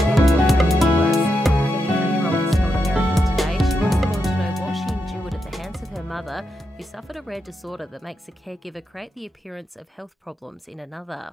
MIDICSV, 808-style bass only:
0, 0, Header, 1, 2, 480
1, 0, Start_track
1, 0, Tempo, 428571
1, 913, Time_signature, 4, 2, 24, 8
1, 12561, End_track
2, 0, Start_track
2, 0, Title_t, "808-style bass"
2, 0, Program_c, 0, 38
2, 71, Note_on_c, 0, 49, 102
2, 186, Note_off_c, 0, 49, 0
2, 193, Note_on_c, 0, 37, 104
2, 539, Note_off_c, 0, 37, 0
2, 553, Note_on_c, 0, 37, 109
2, 1032, Note_on_c, 0, 40, 98
2, 1049, Note_off_c, 0, 37, 0
2, 1147, Note_off_c, 0, 40, 0
2, 1632, Note_on_c, 0, 49, 102
2, 1863, Note_off_c, 0, 49, 0
2, 2832, Note_on_c, 0, 30, 114
2, 3063, Note_off_c, 0, 30, 0
2, 3072, Note_on_c, 0, 30, 111
2, 3432, Note_on_c, 0, 42, 102
2, 3448, Note_off_c, 0, 30, 0
2, 3546, Note_off_c, 0, 42, 0
2, 3552, Note_on_c, 0, 30, 106
2, 4013, Note_off_c, 0, 30, 0
2, 4033, Note_on_c, 0, 28, 110
2, 4272, Note_on_c, 0, 49, 97
2, 4289, Note_off_c, 0, 28, 0
2, 4387, Note_off_c, 0, 49, 0
2, 4393, Note_on_c, 0, 42, 106
2, 4632, Note_on_c, 0, 32, 103
2, 4649, Note_off_c, 0, 42, 0
2, 4813, Note_on_c, 0, 42, 99
2, 4829, Note_off_c, 0, 32, 0
2, 4984, Note_off_c, 0, 42, 0
2, 5473, Note_on_c, 0, 30, 107
2, 5714, Note_on_c, 0, 45, 100
2, 5730, Note_off_c, 0, 30, 0
2, 5834, Note_on_c, 0, 30, 96
2, 5851, Note_off_c, 0, 45, 0
2, 5948, Note_off_c, 0, 30, 0
2, 5954, Note_on_c, 0, 30, 107
2, 6414, Note_off_c, 0, 30, 0
2, 6434, Note_on_c, 0, 30, 107
2, 6664, Note_off_c, 0, 30, 0
2, 6673, Note_on_c, 0, 37, 116
2, 6904, Note_off_c, 0, 37, 0
2, 6913, Note_on_c, 0, 37, 112
2, 7154, Note_on_c, 0, 44, 101
2, 7170, Note_off_c, 0, 37, 0
2, 7274, Note_on_c, 0, 37, 99
2, 7290, Note_off_c, 0, 44, 0
2, 7387, Note_off_c, 0, 37, 0
2, 7393, Note_on_c, 0, 37, 107
2, 7754, Note_on_c, 0, 49, 101
2, 7770, Note_off_c, 0, 37, 0
2, 7867, Note_off_c, 0, 49, 0
2, 7874, Note_on_c, 0, 37, 105
2, 8219, Note_off_c, 0, 37, 0
2, 8233, Note_on_c, 0, 37, 110
2, 8713, Note_on_c, 0, 40, 103
2, 8730, Note_off_c, 0, 37, 0
2, 8827, Note_off_c, 0, 40, 0
2, 9313, Note_on_c, 0, 49, 104
2, 9774, Note_off_c, 0, 49, 0
2, 9793, Note_on_c, 0, 37, 111
2, 10024, Note_off_c, 0, 37, 0
2, 10033, Note_on_c, 0, 49, 109
2, 10263, Note_off_c, 0, 49, 0
2, 10272, Note_on_c, 0, 49, 108
2, 10385, Note_off_c, 0, 49, 0
2, 10392, Note_on_c, 0, 49, 106
2, 10508, Note_off_c, 0, 49, 0
2, 12561, End_track
0, 0, End_of_file